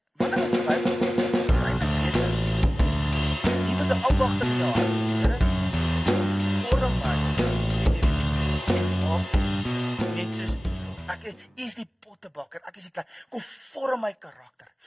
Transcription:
0.20 snare
0.36 snare
0.53 snare
0.69 snare
0.85 snare
1.01 snare
1.18 snare
1.34 snare
1.49 B1, kick, crash
1.81 D2, crash
2.14 A1, snare, crash
2.47 crash
2.63 kick
2.79 D2, kick, crash
3.12 crash
3.44 F#2, snare, crash
3.78 crash
4.10 G2, kick, crash
4.42 B2, crash
4.75 A2, snare, crash
5.09 crash
5.25 kick
5.41 F#2, kick, crash
5.73 E2, crash
6.06 G2, snare, crash
6.40 crash
6.72 B1, kick, crash
7.04 D2, crash
7.37 A1, snare, crash
7.70 crash
7.86 kick
8.03 D2, kick, crash
8.36 crash
8.67 F#2, snare, crash
9.01 crash
9.34 G2, kick, crash
9.65 B2, crash
9.99 A2, snare, crash
10.32 crash
10.48 kick
10.65 F#2, kick, crash
10.97 E2, crash
11.31 G2, snare
11.48 high tom
11.64 mid tom
11.81 floor tom

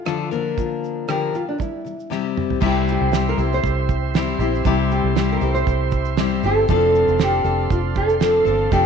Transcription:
Already playing: F4
0.05 D3 F3 D4 F4 A4, cross-stick, shaker
0.31 D3 F3 A#3 D4 A#4, shaker
0.58 F4, kick, shaker
0.84 shaker
1.08 D3 F3 A#3 D4 G4 A#4, cross-stick, shaker
1.34 D3 F3 F4, shaker
1.49 D4
1.58 C3 G3 E4, kick, shaker
1.85 C3 G3, shaker
2.00 shaker
2.10 C3 G3 C4 E4 G4, snare
2.37 mid tom
2.50 floor tom
2.60 C2 C3 G3 C4 E4 G4 C5 E5 C6, kick, crash
2.67 G4
2.88 shaker
2.92 G4
3.01 C2
3.11 G3 C4 E4 G4, snare, shaker
3.29 A#4
3.37 C2 C4 E4 G4, shaker
3.53 C5, shaker
3.63 C2, kick, shaker
3.89 kick, shaker
4.14 G3 C4 E4 G4, snare, shaker
4.39 A#1 C4 E4 G4, shaker
4.55 shaker
4.65 C2 C3 G3 C4 E4 G4, kick, shaker
4.91 G4, shaker
5.04 C2
5.16 G3 C4 E4 G4, snare, shaker
5.32 A#4
5.41 C2 C4 E4 G4, shaker
5.55 C5, shaker
5.67 C2, kick, shaker
5.91 kick, shaker
6.05 shaker
6.17 G3 C4 E4 G4, snare, shaker
6.43 G1 C4 E4 G4 A4, shaker
6.68 F1 F3 C4 D4 A4 D5 F5, kick, shaker
6.95 shaker
7.08 F1, shaker
7.19 F3 C4 D4 A4, snare, shaker
7.23 G4
7.44 F1 C4 D4 A4, shaker
7.70 F1 F4, kick, shaker
7.96 A4, kick, shaker
8.09 shaker
8.20 F3 C4 D4 A4, snare, shaker
8.45 G1 C4 D4 A4, shaker
8.72 F1 F3 C4 D4 G4 A4, kick, shaker

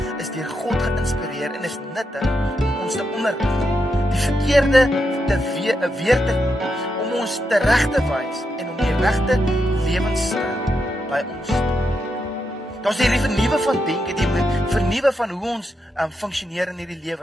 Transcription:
Already playing: A3 B3 D4 F#4
0.70 E1 A3 B3 D4
0.75 F#4
2.21 G1 A3 C4 D4
2.27 F4
2.58 C2 A4
2.94 G4
3.40 G1 A3 C4 D4
3.45 F4
3.61 F4
3.93 G1
4.28 D4
4.62 C#4
4.92 F#3 A3 C#4
4.97 E4
5.28 B1
6.11 B1 F#3 A3 C#4 E4
6.60 F#3 A3 C#4
6.65 E4
7.61 A1 B3 E4
7.66 D4 G4
7.97 D2 E4
8.79 A1 B3 D4 E4
8.84 G3
8.99 G4
9.32 A1
9.47 F#4
10.00 E4
10.31 A3 B3 D4
10.36 F#4
10.67 E1
11.49 E1 A3 B3 D4
11.54 F#4
13.00 G1 A3 C4 D4
13.06 F4
13.37 C2 A4
13.73 G4
14.18 G1 A3 C4 D4
14.24 F4
14.39 F4
14.71 G1

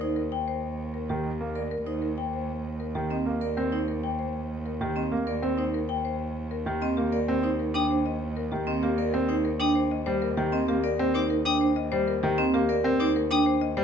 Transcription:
Already playing: D#2
0.01 D#4 C5
0.16 A#4
0.32 G5
0.48 C5
0.94 A#4
1.09 D#3 G4
1.41 A#3
1.55 A#4 D5
1.71 A#4
1.86 D#4 C5
2.02 A#4
2.18 G5
2.33 C5
2.80 A#4
2.95 D#3 G4
3.10 C4 D#5
3.26 A#3
3.41 A#4 D5
3.57 C4 A#4
3.72 D#4 C5
3.88 A#4
4.04 G5
4.19 C5
4.66 A#4
4.81 D#3 G4
4.96 C4 D#5
5.12 A#3
5.27 A#4 D5
5.42 C4 A#4
5.58 D#4 C5
5.74 A#4
5.89 G5
6.05 C5
6.51 A#4
6.66 D#3 G4
6.81 C4 D#5
6.97 A#3 G4
7.12 A#4 D5
7.28 C4 A#4
7.43 D#4 C5
7.60 A#4
7.74 D4 G5 D#6
7.90 C5
8.06 D#5
8.37 A#4
8.52 D#3 G4
8.67 C4 D#5
8.82 A#3 G4
8.98 A#4 D5
9.14 C4 A#4
9.29 D#4 C5
9.45 A#4
9.60 D4 G5 D#6
9.75 C5
9.91 D#5
10.06 G3 C5
10.22 A#4
10.37 D#3 G4
10.52 C4 D#5
10.68 A#3 G4
10.84 A#4 D5
10.99 C4 A#4
11.14 D#4 C5 D6
11.30 A#4
11.45 D4 G5 D#6
11.61 C5
11.76 D#5
11.92 G3 C5
12.08 A#4
12.23 D#3 G4
12.38 C4 D#5
12.54 A#3 G4
12.69 A#4 D5
12.84 C4 A#4
13.00 D#4 C5 D6
13.16 A#4
13.31 D4 G5 D#6
13.46 C5
13.61 D#5
13.77 G3 C5

